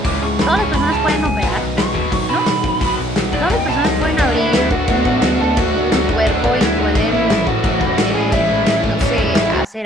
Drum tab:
CC |--------|--------|--------|x-x-x-x-|
HH |o-o-o-o-|o-o-o-o-|o-o-o-o-|--------|
SD |--o---o-|--o---o-|--o---o-|--o---o-|
BD |o--oo--o|o--oo--o|o--oo--o|o--ooo--|

CC |x-x-x-x-|x-x-x-x-|x-x-x-x-|
HH |--------|--------|--------|
SD |--o---o-|--o---o-|--o---o-|
BD |o--ooo--|o--ooo--|o--ooo--|